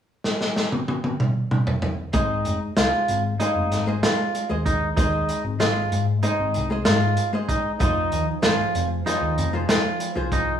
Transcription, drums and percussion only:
0.24 snare
0.41 snare
0.56 snare
0.72 high tom
0.88 high tom
1.04 high tom
1.20 mid tom
1.51 mid tom
1.67 floor tom
1.82 floor tom
2.13 kick, closed hi-hat
2.45 closed hi-hat
2.77 snare, closed hi-hat
3.08 closed hi-hat
3.40 closed hi-hat
3.72 snare, closed hi-hat
4.03 snare, closed hi-hat
4.35 closed hi-hat
4.66 kick, closed hi-hat
4.97 kick, closed hi-hat
5.29 closed hi-hat
5.60 snare, closed hi-hat
5.92 closed hi-hat
6.23 closed hi-hat
6.54 closed hi-hat
6.85 snare, closed hi-hat
7.17 closed hi-hat
7.49 kick, closed hi-hat
7.80 kick, closed hi-hat
8.12 closed hi-hat
8.43 snare, closed hi-hat
8.75 closed hi-hat
9.07 snare, closed hi-hat
9.38 closed hi-hat
9.69 snare, closed hi-hat
10.00 closed hi-hat
10.32 kick, closed hi-hat

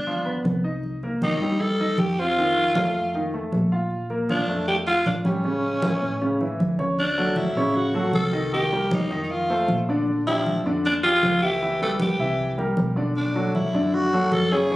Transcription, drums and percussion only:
0.07 high conga
0.26 high conga
0.45 high conga
0.83 high conga
1.03 high conga
1.22 high conga
1.41 high conga
1.60 high conga
1.79 high conga
1.98 high conga
2.36 high conga
2.56 high conga
2.75 high conga
2.95 high conga
3.14 high conga
3.34 high conga
3.52 high conga
3.91 high conga
4.10 high conga
4.29 high conga
4.48 high conga
4.68 high conga
4.87 high conga
5.06 high conga
5.25 high conga
5.44 high conga
5.64 high conga
5.82 high conga
6.03 high conga
6.22 high conga
6.41 high conga
6.60 high conga
6.79 high conga
6.98 high conga
7.18 high conga
7.36 high conga
7.55 high conga
7.75 high conga
7.94 high conga
8.13 high conga
8.52 high conga
8.72 high conga
8.91 high conga
9.11 high conga
9.30 high conga
9.49 high conga
9.68 high conga
10.07 high conga
10.27 high conga
10.46 high conga
10.66 high conga
10.85 high conga
11.03 high conga
11.23 high conga
11.61 high conga
11.81 high conga
12.00 high conga
12.20 high conga
12.38 high conga
12.59 high conga
12.77 high conga
13.16 high conga
13.36 high conga
13.55 high conga
13.74 high conga
13.94 high conga
14.12 high conga
14.32 high conga
14.70 high conga

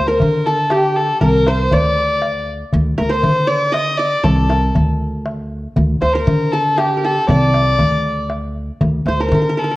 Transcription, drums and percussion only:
0.07 darbuka ka
0.20 darbuka dum
0.70 darbuka tek
0.96 darbuka ka
1.21 darbuka dum
1.47 darbuka tek
1.60 darbuka ka
1.72 darbuka dum
2.22 darbuka tek
2.47 darbuka ka
2.73 darbuka dum
2.98 darbuka tek
3.11 darbuka ka
3.23 darbuka dum
3.74 darbuka tek
3.99 darbuka ka
4.24 darbuka dum
4.50 darbuka tek
4.63 darbuka ka
4.75 darbuka dum
5.26 darbuka tek
5.76 darbuka dum
6.02 darbuka tek
6.15 darbuka ka
6.28 darbuka dum
6.78 darbuka tek
7.04 darbuka ka
7.29 darbuka dum
7.54 darbuka tek
7.79 darbuka dum
8.30 darbuka tek
8.55 darbuka ka
8.81 darbuka dum
9.07 darbuka tek
9.31 darbuka dum

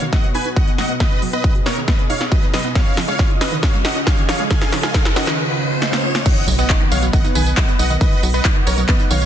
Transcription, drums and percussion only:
0.02 closed hi-hat
0.13 kick, snare, closed hi-hat
0.24 closed hi-hat
0.35 open hi-hat
0.46 closed hi-hat
0.56 kick, closed hi-hat
0.67 closed hi-hat
0.78 snare, open hi-hat
0.89 closed hi-hat
1.00 kick, snare, closed hi-hat
1.11 closed hi-hat
1.22 open hi-hat
1.33 closed hi-hat
1.44 kick, closed hi-hat
1.55 closed hi-hat
1.66 snare, open hi-hat
1.77 closed hi-hat
1.88 kick, snare, closed hi-hat
1.99 closed hi-hat
2.10 open hi-hat
2.21 snare, closed hi-hat
2.32 kick, closed hi-hat
2.43 closed hi-hat
2.54 snare, open hi-hat
2.65 closed hi-hat
2.75 kick, snare, closed hi-hat
2.86 closed hi-hat
2.97 snare, open hi-hat
3.08 closed hi-hat
3.19 kick, snare, closed hi-hat
3.30 closed hi-hat
3.41 snare, open hi-hat
3.52 closed hi-hat
3.63 kick, snare, closed hi-hat
3.74 closed hi-hat
3.85 snare, open hi-hat
3.96 closed hi-hat
4.07 kick, snare, closed hi-hat
4.18 closed hi-hat
4.29 snare, open hi-hat
4.40 closed hi-hat
4.51 kick, snare, closed hi-hat
4.62 snare, closed hi-hat
4.72 snare, open hi-hat
4.83 snare, closed hi-hat
4.94 kick, snare, closed hi-hat
5.05 snare, closed hi-hat
5.16 snare, open hi-hat
5.27 snare, closed hi-hat
5.82 snare
5.93 snare
6.15 snare
6.26 kick, closed hi-hat, crash, tambourine
6.37 closed hi-hat
6.48 open hi-hat, tambourine
6.59 closed hi-hat, tambourine
6.70 kick, clap, closed hi-hat, tambourine
6.81 closed hi-hat
6.92 open hi-hat, tambourine
7.03 closed hi-hat, tambourine
7.13 kick, closed hi-hat, tambourine
7.24 closed hi-hat, tambourine
7.35 open hi-hat, tambourine
7.46 closed hi-hat, tambourine
7.57 kick, clap, closed hi-hat, tambourine
7.68 closed hi-hat, tambourine
7.79 open hi-hat, tambourine
7.90 closed hi-hat, tambourine
8.01 kick, closed hi-hat, tambourine
8.12 closed hi-hat
8.23 open hi-hat, tambourine
8.34 closed hi-hat, tambourine
8.45 kick, clap, closed hi-hat, tambourine
8.56 closed hi-hat
8.67 open hi-hat, tambourine
8.78 closed hi-hat, tambourine
8.89 kick, clap, closed hi-hat, tambourine
9.00 closed hi-hat, tambourine
9.11 open hi-hat, tambourine
9.22 closed hi-hat, tambourine

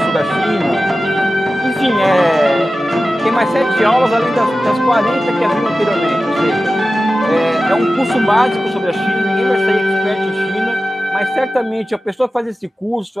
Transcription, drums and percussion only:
0.01 frame drum
0.17 frame drum
0.31 frame drum
0.47 frame drum
0.60 frame drum
0.89 frame drum
1.03 frame drum
1.18 frame drum
1.46 frame drum
1.76 frame drum
1.91 frame drum
2.04 riq, frame drum
2.21 frame drum
2.33 riq
2.49 frame drum
2.64 frame drum
2.91 riq, frame drum
3.06 frame drum
3.19 riq
3.35 frame drum
3.48 riq, frame drum
3.77 riq, frame drum
4.06 riq
4.22 frame drum
4.36 riq, frame drum
4.64 riq, frame drum
4.80 frame drum
4.93 riq
5.08 riq, frame drum
5.21 riq, frame drum
5.38 frame drum
5.51 riq, frame drum
5.67 frame drum
5.80 riq
5.95 frame drum
6.09 riq, frame drum
6.36 riq, frame drum
6.53 frame drum
6.65 riq
6.82 frame drum
6.93 riq, frame drum
7.23 riq, frame drum
7.40 frame drum
7.52 riq
7.67 frame drum
7.80 riq, frame drum
8.08 riq, frame drum
8.37 riq
8.52 riq, frame drum
8.66 riq, frame drum
8.93 riq, frame drum

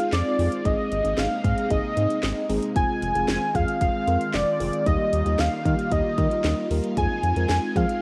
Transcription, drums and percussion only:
0.00 closed hi-hat
0.13 snare, clap, closed hi-hat
0.39 open hi-hat
0.52 closed hi-hat
0.65 kick, closed hi-hat
0.92 closed hi-hat
1.05 closed hi-hat
1.18 snare, closed hi-hat
1.44 kick, closed hi-hat
1.58 closed hi-hat
1.70 kick, closed hi-hat
1.97 closed hi-hat
2.10 closed hi-hat
2.23 snare, clap, closed hi-hat
2.50 open hi-hat
2.62 closed hi-hat
2.76 kick, closed hi-hat
3.02 closed hi-hat
3.15 closed hi-hat
3.28 snare, closed hi-hat
3.55 kick, closed hi-hat
3.68 closed hi-hat
3.81 kick, closed hi-hat
4.08 closed hi-hat
4.21 closed hi-hat
4.34 snare, clap, closed hi-hat
4.60 open hi-hat
4.73 closed hi-hat
4.86 kick, closed hi-hat
5.13 closed hi-hat
5.26 closed hi-hat
5.39 snare, closed hi-hat
5.65 kick, closed hi-hat
5.79 closed hi-hat
5.92 kick, closed hi-hat
6.18 kick, closed hi-hat
6.31 closed hi-hat
6.44 snare, clap, closed hi-hat
6.71 open hi-hat
6.84 closed hi-hat
6.97 kick, closed hi-hat
7.23 closed hi-hat
7.36 closed hi-hat
7.49 snare, closed hi-hat
7.76 kick, closed hi-hat
7.89 closed hi-hat

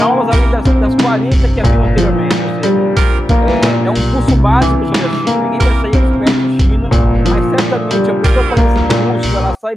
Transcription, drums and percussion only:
0.33 kick, closed hi-hat
0.65 kick, closed hi-hat
0.99 snare, closed hi-hat
1.32 kick, open hi-hat
1.64 kick, closed hi-hat
1.98 closed hi-hat
2.31 snare, closed hi-hat
2.63 closed hi-hat
2.97 kick, closed hi-hat
3.29 kick, closed hi-hat
3.48 snare
3.63 snare, closed hi-hat
3.95 open hi-hat
4.28 kick, closed hi-hat
4.62 closed hi-hat
4.94 snare, closed hi-hat
5.13 snare
5.27 closed hi-hat
5.60 kick, closed hi-hat
5.93 kick, closed hi-hat
6.27 snare, closed hi-hat
6.59 kick, closed hi-hat
6.92 kick, closed hi-hat
7.26 closed hi-hat
7.58 snare, closed hi-hat
7.91 closed hi-hat
8.24 kick, closed hi-hat
8.57 kick, closed hi-hat
8.76 snare
8.90 snare, closed hi-hat
9.23 open hi-hat

